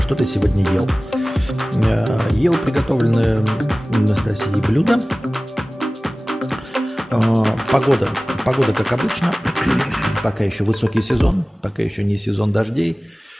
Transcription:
Already playing: analog synth pad C4 G4 D5
0.08 shaker
0.19 synth stab C4 D#4 G4, closed hi-hat
0.32 shaker
0.42 synth arpeggio sound C3, kick, shaker
0.56 shaker
0.66 synth stab C4 D#4 G4, clap, closed hi-hat
0.79 synth arpeggio sound C3, shaker
0.89 kick, clap, shaker
1.02 shaker
1.13 synth arpeggio sound C4, closed hi-hat
1.26 clap, shaker
1.36 kick, shaker
1.48 synth arpeggio sound C3, shaker
1.59 clap, closed hi-hat
1.72 shaker
1.83 synth arpeggio sound C3, kick, clap, shaker
1.97 shaker
2.06 synth stab C4 D#4 G4, closed hi-hat
2.19 clap, shaker
2.29 synth arpeggio sound C3, kick, shaker
2.43 shaker
2.53 synth stab C4 D#4 G4, clap, closed hi-hat
2.66 synth arpeggio sound C3, shaker
2.77 kick, clap, shaker
2.89 shaker
3.00 synth arpeggio sound D#3, closed hi-hat
3.13 synth arpeggio sound C4, shaker
3.23 kick, shaker
3.36 synth arpeggio sound C3, shaker
3.47 clap, closed hi-hat
3.60 synth arpeggio sound D3, shaker
3.70 synth arpeggio sound C3, kick, clap, shaker
3.83 shaker
3.94 synth stab C4 D#4 G4, clap, closed hi-hat
4.07 shaker
4.17 synth arpeggio sound C3, kick, clap, shaker
4.30 shaker
4.41 synth stab C4 D#4 G4, clap, closed hi-hat
4.54 synth arpeggio sound C3, shaker
4.64 kick, clap, shaker
4.77 shaker
4.88 synth arpeggio sound C4, clap, closed hi-hat
5.01 shaker
5.11 kick, clap, shaker
5.24 synth arpeggio sound C3, shaker
5.34 clap, closed hi-hat
5.47 shaker
5.58 synth arpeggio sound C3, kick, clap, shaker
5.71 shaker
5.81 synth stab C4 D#4 G4, clap, closed hi-hat
5.95 shaker
6.05 synth arpeggio sound C3, kick, clap, shaker
6.18 shaker
6.28 synth stab C4 D#4 G4, clap, closed hi-hat
6.41 synth arpeggio sound C3, shaker
6.52 kick, clap, shaker
6.64 shaker
6.75 synth arpeggio sound C4, clap, closed hi-hat
6.88 shaker
6.99 kick, clap, shaker
7.12 synth arpeggio sound C3, shaker
7.22 clap, closed hi-hat
7.34 shaker
7.45 synth arpeggio sound C3, kick, clap, shaker
7.58 clap, shaker
7.69 synth stab C4 D#4 G4, clap, closed hi-hat
7.82 clap, shaker
7.92 synth arpeggio sound C3, kick, clap, shaker
8.05 clap, shaker
8.16 clap, closed hi-hat
8.29 synth arpeggio sound C3, clap, shaker
8.39 kick, clap, shaker
8.52 clap, shaker
8.63 synth arpeggio sound C4, clap, closed hi-hat
8.76 clap, shaker
8.86 kick, clap, shaker
8.99 synth arpeggio sound C3, clap, shaker
9.09 clap, closed hi-hat
9.22 clap, shaker
9.33 synth arpeggio sound C3, kick, clap, shaker
9.45 clap, shaker
9.56 synth stab C4 D#4 G4, clap, closed hi-hat
9.69 clap, shaker
9.80 synth arpeggio sound C3, kick, clap, shaker
9.93 clap, shaker
10.03 synth stab C4 D#4 G4, clap, closed hi-hat
10.16 synth arpeggio sound C3, clap, shaker
10.74 cross-stick
10.87 cross-stick
10.97 cross-stick
11.10 cross-stick
11.20 synth arpeggio sound C3, kick

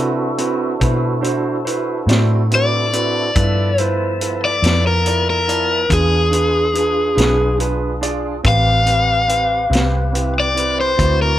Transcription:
Already playing: fingered electric bass C3, grand piano C4 E4 F#4 B4, tonewheel organ D4 E4 F#4 A4
0.38 grand piano C4 E4 F#4 B4, closed hi-hat
0.80 fingered electric bass B2, grand piano E4 F#4 B4 C5, kick, closed hi-hat
1.21 grand piano D4 E4 F#4 C5, closed hi-hat
1.65 grand piano E4 F#4 B4 C5, closed hi-hat
2.07 fingered electric bass A2, grand piano C4 E4 F#4 D5, closed hi-hat
2.11 snare
2.51 grand piano C4 E4 F#4 B4, closed hi-hat
2.55 overdriven electric guitar D5
2.92 grand piano C4 E4 F#4 B4, closed hi-hat
3.33 fingered electric bass G2, tonewheel organ F3 B3 E5 A5, grand piano E4 F4 A4 B4, kick, closed hi-hat
3.78 grand piano E4 F4 A4 B4, overdriven electric guitar C5, closed hi-hat
4.19 grand piano E4 F4 A4 B4, closed hi-hat
4.45 overdriven electric guitar D5
4.62 fingered electric bass F2, grand piano E4 F4 A4 B4, closed hi-hat
4.66 snare
4.87 overdriven electric guitar A#4
5.05 grand piano E4 F4 A4 D5, closed hi-hat
5.30 overdriven electric guitar A#4
5.47 grand piano E4 F4 D5 A5, closed hi-hat
5.88 fingered electric bass E2, grand piano D4 F4 G#4 B4, tonewheel organ D4 F4 G#4, kick, closed hi-hat
5.93 overdriven electric guitar G#4
6.31 grand piano D4 F4 G#4 B4, closed hi-hat
6.73 grand piano D4 F4 G#4 B4, closed hi-hat
7.15 fingered electric bass B1, grand piano D4 F4 G#4 B4, closed hi-hat
7.20 snare
7.58 grand piano D4 F4 G#4 B4, closed hi-hat
8.01 grand piano D4 F4 G#4 D5, closed hi-hat
8.43 fingered electric bass A1, grand piano C4 G4 B4, tonewheel organ C4 G4 B4, kick, closed hi-hat
8.48 overdriven electric guitar F5
8.86 grand piano C4 G4 B4, closed hi-hat
9.28 grand piano C4 G4 B4, closed hi-hat
9.70 fingered electric bass C2, grand piano C4 G4 B4, closed hi-hat
9.75 snare
10.13 grand piano C4 E4 G4 B4, closed hi-hat
10.40 overdriven electric guitar D5
10.54 grand piano C4 E4 G4 B4, closed hi-hat
10.81 overdriven electric guitar C5
10.96 fingered electric bass D2, tonewheel organ C4 E4 F#4 D5, grand piano C4 E4 F#4 B4, kick, closed hi-hat
11.22 overdriven electric guitar A#4

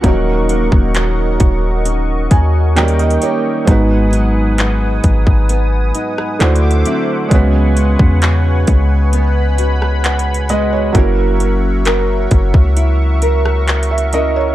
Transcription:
Already playing: nylon-string guitar A#3 C#4, analog synth pad A#4 F#5 C#6
0.01 808-style bass D#1, nylon-string guitar D#3 F#4, felt piano F3 A#3 C#4, analog synth pad D#5, kick, closed hi-hat
0.06 felt piano F#3 D#4 A#4
0.49 nylon-string guitar A#3, closed hi-hat
0.72 808-style bass D#1, kick
0.94 nylon-string guitar F#4, clap, closed hi-hat
1.40 808-style bass D#1, kick, closed hi-hat
1.85 nylon-string guitar C#4, closed hi-hat
2.31 808-style bass D#2, nylon-string guitar F#4, felt piano G#5, kick, closed hi-hat
2.75 nylon-string guitar D#3, felt piano F#3 A#3 C#4 D#4 A#4 G5, analog synth pad G5, clap, closed hi-hat
2.82 felt piano G3
2.88 closed hi-hat
2.99 felt piano D#5, closed hi-hat
3.11 closed hi-hat
3.22 nylon-string guitar A#3 C#4 G4, felt piano C#5, closed hi-hat
3.65 808-style bass G#1, nylon-string guitar G#2 D#4, felt piano G#3 B3 D#4, analog synth pad B4 F#5 G#5 D#6, kick, closed hi-hat
3.70 felt piano F#4 B4
4.13 nylon-string guitar F#3, closed hi-hat
4.58 nylon-string guitar D#4, clap, closed hi-hat
5.04 808-style bass G#1, kick, closed hi-hat
5.27 808-style bass G#1, kick
5.49 nylon-string guitar B3, closed hi-hat
5.95 nylon-string guitar D#4, closed hi-hat
6.18 cross-stick
6.39 808-style bass D2, nylon-string guitar D3, felt piano A3 D4 E4 F#4 C5, analog synth pad C5 E5 D6, clap, closed hi-hat
6.56 closed hi-hat
6.71 closed hi-hat
6.85 nylon-string guitar F#3 C4 E4, closed hi-hat
7.29 808-style bass C#2, nylon-string guitar C#3 F#4, felt piano G#3 B3 C#4, analog synth pad B4 G#5 C#6, kick, closed hi-hat
7.33 felt piano F#4 B4
7.77 nylon-string guitar G#3, closed hi-hat
7.99 808-style bass E2, kick
8.22 nylon-string guitar F#4, clap, closed hi-hat
8.67 808-style bass C#2, kick, closed hi-hat
9.13 nylon-string guitar B3, analog synth pad B5, closed hi-hat
9.58 nylon-string guitar F#4, closed hi-hat
9.82 cross-stick
10.04 felt piano F#5, clap, closed hi-hat
10.19 closed hi-hat
10.34 closed hi-hat
10.49 nylon-string guitar G#3 B3 F#4, felt piano D#5, closed hi-hat
10.73 felt piano C#5
10.93 808-style bass F#1, felt piano F#3 A#3 C#4, nylon-string guitar F#3 A#4, analog synth pad A#4 E5 C#6, kick, closed hi-hat
10.97 felt piano E4 A#4
11.40 nylon-string guitar C#4, closed hi-hat
11.85 nylon-string guitar A#4, clap, closed hi-hat
12.31 808-style bass F#1, kick, closed hi-hat
12.54 808-style bass C#2, kick
12.77 nylon-string guitar E4, closed hi-hat
13.22 nylon-string guitar A#4, closed hi-hat
13.46 cross-stick
13.68 clap, closed hi-hat
13.83 closed hi-hat
13.91 felt piano E5
13.98 closed hi-hat
14.13 nylon-string guitar C#4 E4 A#4, felt piano D#5, closed hi-hat
14.36 felt piano C#5

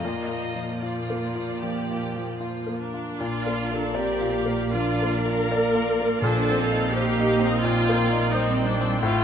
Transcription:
0.00 cello section A#2, viola section F3 A#3, violin section F4 A#4 D#5
0.04 grand piano A#2
0.28 grand piano F4
0.54 grand piano F3
0.80 violin section F4 D5, grand piano F4
1.10 grand piano A#3
1.35 grand piano F4
1.59 grand piano F3, violin section G4
1.90 grand piano F4
2.16 grand piano F3
2.39 violin section F4, grand piano F4
2.67 grand piano A#3
2.81 viola section D4, violin section A#4
2.94 grand piano F4
3.20 double bass section A#1, grand piano A#2, cello section D4, viola section F4, violin section A#4 D5 F5
3.47 grand piano A#3
3.71 grand piano F4
3.76 viola section A4
3.94 cello section C4, viola section G4, violin section D5, grand piano D5
4.21 grand piano F4
4.32 cello section A#3, violin section F5
4.46 grand piano A#3
4.73 grand piano F3, cello section D4, viola section F4, violin section A#4 D5 F5
5.02 grand piano A#3
5.14 viola section A#4
5.26 grand piano F4
5.50 cello section A#3, violin section D5, grand piano D5
5.75 grand piano F4
6.00 grand piano A#3
6.22 double bass section A#1, timpani A#2, grand piano A#2, cello section D4, viola section A4, violin section C5 D#5
6.50 grand piano C4
6.58 cello section C4, violin section F5
6.71 grand piano D#4
6.93 cello section A#3, viola section G4, violin section A#4 D#5, grand piano C5
7.19 grand piano D#4
7.39 grand piano C4
7.47 viola section D#4
7.63 grand piano A#2, cello section A#3, viola section F4, violin section A#4 D#5 G5
7.89 grand piano A#3
7.99 violin section D5
8.12 grand piano D#4
8.32 cello section G3, viola section D#4, grand piano C5, violin section C5 G5
8.52 viola section C4
8.57 grand piano D#4
8.67 viola section D4
8.81 grand piano C4
9.01 double bass section A1, grand piano A2, cello section A3, viola section F4, violin section C5

